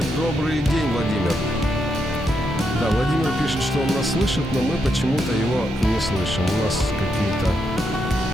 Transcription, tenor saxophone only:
0, 0, Header, 1, 2, 480
1, 0, Start_track
1, 0, Tempo, 647249
1, 494, Time_signature, 4, 2, 24, 8
1, 6175, End_track
2, 0, Start_track
2, 0, Title_t, "Tenor saxophone"
2, 0, Program_c, 0, 66
2, 509, Note_on_c, 0, 64, 87
2, 738, Note_on_c, 0, 62, 88
2, 749, Note_off_c, 0, 64, 0
2, 1208, Note_off_c, 0, 62, 0
2, 1213, Note_on_c, 0, 62, 102
2, 1660, Note_off_c, 0, 62, 0
2, 1693, Note_on_c, 0, 64, 95
2, 1932, Note_on_c, 0, 66, 100
2, 1943, Note_off_c, 0, 64, 0
2, 2038, Note_off_c, 0, 66, 0
2, 2042, Note_on_c, 0, 66, 109
2, 2379, Note_off_c, 0, 66, 0
2, 2415, Note_on_c, 0, 66, 115
2, 2643, Note_on_c, 0, 67, 100
2, 2654, Note_off_c, 0, 66, 0
2, 3124, Note_off_c, 0, 67, 0
2, 4327, Note_on_c, 0, 64, 93
2, 4564, Note_on_c, 0, 62, 84
2, 4575, Note_off_c, 0, 64, 0
2, 4996, Note_off_c, 0, 62, 0
2, 5003, Note_on_c, 0, 59, 65
2, 5044, Note_on_c, 0, 62, 92
2, 5055, Note_off_c, 0, 59, 0
2, 5522, Note_on_c, 0, 64, 95
2, 5533, Note_off_c, 0, 62, 0
2, 5764, Note_on_c, 0, 66, 88
2, 5776, Note_off_c, 0, 64, 0
2, 5880, Note_off_c, 0, 66, 0
2, 5885, Note_on_c, 0, 66, 104
2, 6175, Note_off_c, 0, 66, 0
2, 6175, End_track
0, 0, End_of_file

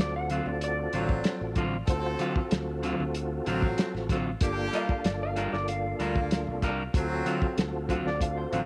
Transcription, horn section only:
0, 0, Header, 1, 2, 480
1, 0, Start_track
1, 0, Tempo, 632244
1, 1428, Time_signature, 4, 2, 24, 8
1, 6573, End_track
2, 0, Start_track
2, 0, Title_t, "Horn section"
2, 0, Program_c, 0, 61
2, 697, Note_on_c, 0, 60, 82
2, 701, Note_on_c, 0, 54, 90
2, 1066, Note_off_c, 0, 60, 0
2, 1068, Note_off_c, 0, 54, 0
2, 1409, Note_on_c, 0, 60, 95
2, 1411, Note_on_c, 0, 69, 104
2, 1899, Note_off_c, 0, 60, 0
2, 1900, Note_off_c, 0, 69, 0
2, 2625, Note_on_c, 0, 60, 97
2, 2630, Note_on_c, 0, 54, 107
2, 2990, Note_off_c, 0, 60, 0
2, 2993, Note_off_c, 0, 54, 0
2, 3346, Note_on_c, 0, 65, 87
2, 3347, Note_on_c, 0, 58, 98
2, 3351, Note_on_c, 0, 67, 106
2, 3828, Note_off_c, 0, 58, 0
2, 3828, Note_off_c, 0, 65, 0
2, 3830, Note_off_c, 0, 67, 0
2, 4555, Note_on_c, 0, 65, 78
2, 4556, Note_on_c, 0, 58, 83
2, 4916, Note_off_c, 0, 58, 0
2, 4916, Note_off_c, 0, 65, 0
2, 5271, Note_on_c, 0, 60, 98
2, 5274, Note_on_c, 0, 54, 106
2, 5750, Note_off_c, 0, 60, 0
2, 5752, Note_off_c, 0, 54, 0
2, 6470, Note_on_c, 0, 60, 83
2, 6475, Note_on_c, 0, 54, 92
2, 6573, Note_off_c, 0, 54, 0
2, 6573, Note_off_c, 0, 60, 0
2, 6573, End_track
0, 0, End_of_file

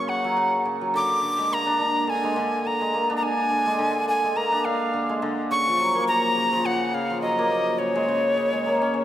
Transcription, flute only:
0, 0, Header, 1, 2, 480
1, 0, Start_track
1, 0, Tempo, 571429
1, 790, Time_signature, 4, 2, 24, 8
1, 7597, End_track
2, 0, Start_track
2, 0, Title_t, "Flute"
2, 0, Program_c, 0, 73
2, 0, Note_on_c, 0, 85, 104
2, 74, Note_on_c, 0, 78, 88
2, 86, Note_off_c, 0, 85, 0
2, 566, Note_off_c, 0, 78, 0
2, 808, Note_on_c, 0, 86, 119
2, 1289, Note_on_c, 0, 82, 120
2, 1302, Note_off_c, 0, 86, 0
2, 1761, Note_on_c, 0, 80, 100
2, 1774, Note_off_c, 0, 82, 0
2, 2242, Note_on_c, 0, 82, 104
2, 2255, Note_off_c, 0, 80, 0
2, 2653, Note_off_c, 0, 82, 0
2, 2659, Note_on_c, 0, 82, 69
2, 2714, Note_on_c, 0, 80, 102
2, 2727, Note_off_c, 0, 82, 0
2, 3427, Note_off_c, 0, 80, 0
2, 3432, Note_on_c, 0, 80, 94
2, 3669, Note_on_c, 0, 82, 88
2, 3681, Note_off_c, 0, 80, 0
2, 3905, Note_on_c, 0, 77, 84
2, 3917, Note_off_c, 0, 82, 0
2, 4402, Note_off_c, 0, 77, 0
2, 4631, Note_on_c, 0, 85, 123
2, 5076, Note_off_c, 0, 85, 0
2, 5109, Note_on_c, 0, 82, 111
2, 5591, Note_on_c, 0, 78, 97
2, 5604, Note_off_c, 0, 82, 0
2, 5832, Note_on_c, 0, 77, 98
2, 5845, Note_off_c, 0, 78, 0
2, 6058, Note_off_c, 0, 77, 0
2, 6063, Note_on_c, 0, 75, 92
2, 6540, Note_on_c, 0, 73, 95
2, 6552, Note_off_c, 0, 75, 0
2, 7597, Note_off_c, 0, 73, 0
2, 7597, End_track
0, 0, End_of_file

